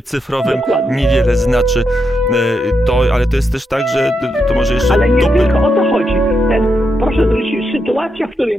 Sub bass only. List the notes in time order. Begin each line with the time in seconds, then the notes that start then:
1.02 A1
1.44 E1
2.71 A1
2.92 A1
4.40 E1
4.82 B1
6.09 E1
6.30 E1
7.15 A1